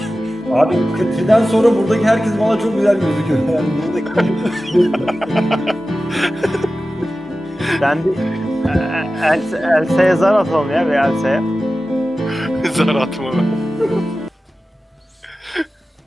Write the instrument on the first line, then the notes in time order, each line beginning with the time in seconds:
steel-string acoustic guitar
Already playing: A2 E3 A3 C4 E4
0.15 E3 A3 C4 E4
0.43 A3 C4 E4
0.71 A2 E3 A3 C4 E4
1.00 A3 C4 E4
1.29 A2 E3 A3 C4 E4
1.57 A3 C4 E4
1.86 A2 E3 A3 C4 E4
2.43 E3 A3 C4 E4
2.71 A3 C4 E4
3.00 A2 E3 A3 C4 E4
3.29 A3 C4 E4
3.58 D3 F3 A3 D4 E4
3.85 A3 D4 E4
4.14 D3 F3 A3 D4 E4
4.72 F3 A3 D4 E4
5.00 A3 D4 E4
5.29 D3 F3 A3 D4 E4
5.58 A3 D4 E4
5.86 E2 B2 E3 G3 D4 E4
6.15 E3 G3 D4 E4
6.43 E2 B2 E3 G3 D4 E4
7.00 E3 G3 D4 E4
7.29 E3 G3 D4 E4
7.58 E2 B2 E3 G3 D4 E4
7.86 E3 G3 D4 E4
8.15 A2 E3 A3 C4 E4
8.44 A3 C4 E4
8.73 A2 E3 A3 C4 E4
9.30 E3 A3 C4 E4
9.59 A3 C4 E4
9.87 A2 E3 A3 C4 E4
10.15 A3 C4 E4
10.44 A2 E3 A3 C4 E4
10.73 A3 C4 E4
11.02 A2 E3 A3 C4 E4
11.59 E3 A3 C4 E4
11.88 A3 C4 E4
12.17 A2 E3 A3 C4 E4
12.45 A3 C4 E4
12.74 D3 F3 A3 D4 E4
13.03 A3 D4 E4
13.31 D3 F3 A3 D4 E4
13.88 F3 A3 D4 E4
14.17 A3 D4 E4